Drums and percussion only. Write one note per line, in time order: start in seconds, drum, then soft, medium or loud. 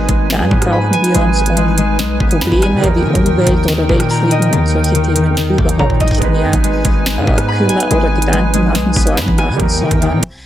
0.09 kick medium
0.09 closed hi-hat medium
0.30 finger snap loud
0.30 snare loud
0.51 kick loud
0.62 cross-stick loud
0.62 closed hi-hat medium
0.93 closed hi-hat medium
1.04 closed hi-hat medium
1.15 closed hi-hat medium
1.46 closed hi-hat medium
1.57 closed hi-hat medium
1.78 closed hi-hat medium
1.99 snare medium
1.99 closed hi-hat medium
2.20 kick loud
2.31 closed hi-hat medium
2.41 finger snap medium
2.41 snare loud
2.52 kick medium
2.62 cross-stick medium
2.62 closed hi-hat medium
2.84 kick loud
2.84 closed hi-hat medium
3.15 kick medium
3.15 closed hi-hat medium
3.26 closed hi-hat medium
3.47 kick loud
3.47 closed hi-hat medium
3.68 finger snap loud
3.68 snare loud
3.89 kick loud
4.00 cross-stick loud
4.00 closed hi-hat medium
4.31 closed hi-hat medium
4.42 closed hi-hat medium
4.53 closed hi-hat medium
4.84 closed hi-hat medium
4.95 closed hi-hat medium
5.16 closed hi-hat medium
5.37 snare medium
5.37 closed hi-hat medium
5.58 kick loud
5.69 closed hi-hat medium
5.79 kick medium
5.90 kick medium
6.00 kick loud
6.00 closed hi-hat soft
6.00 open hi-hat medium
6.08 kick loud
6.08 closed hi-hat medium
6.15 closed hi-hat medium
6.22 kick loud
6.22 closed hi-hat medium
6.53 kick medium
6.53 closed hi-hat medium
6.64 closed hi-hat medium
6.85 kick loud
6.85 closed hi-hat medium
7.06 finger snap loud
7.06 snare loud
7.27 kick loud
7.38 cross-stick loud
7.38 closed hi-hat medium
7.69 closed hi-hat medium
7.80 closed hi-hat medium
7.91 closed hi-hat medium
8.22 closed hi-hat medium
8.33 closed hi-hat medium
8.54 closed hi-hat medium
8.75 snare medium
8.75 closed hi-hat medium
8.96 kick loud
9.07 closed hi-hat medium
9.17 finger snap medium
9.17 snare loud
9.28 kick medium
9.38 cross-stick medium
9.38 closed hi-hat medium
9.60 kick loud
9.60 closed hi-hat medium
9.91 kick loud
9.91 closed hi-hat medium
10.02 closed hi-hat medium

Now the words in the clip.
dann brauchen wir uns um Probleme wie Umwelt oder Weltfrieden und solche Themen überhaupt nicht mehr äh, kümmern oder Gedanken machen, Sorgen machen, sondern